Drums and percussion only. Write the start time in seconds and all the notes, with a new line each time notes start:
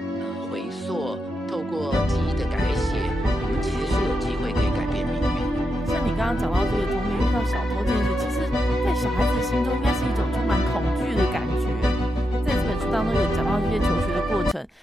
1.93 taiko
2.59 taiko
2.76 taiko low
2.92 taiko low
3.25 taiko
3.58 taiko low
3.90 taiko
4.56 taiko
5.22 taiko
5.88 taiko
6.54 taiko
7.20 taiko
7.86 taiko
8.52 taiko
9.18 taiko
9.85 taiko
10.50 taiko
11.17 taiko
11.82 taiko
12.48 taiko
13.14 taiko
13.80 taiko
14.46 taiko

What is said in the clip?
呃回溯，透过记忆的改写，我们其实是有机会可以改变命运的。像你刚刚讲到这个童年遇到小偷这件事，其实，在小孩子的心中应该是一种充满恐惧的感觉。在这本书当中有讲到一些求学的过程，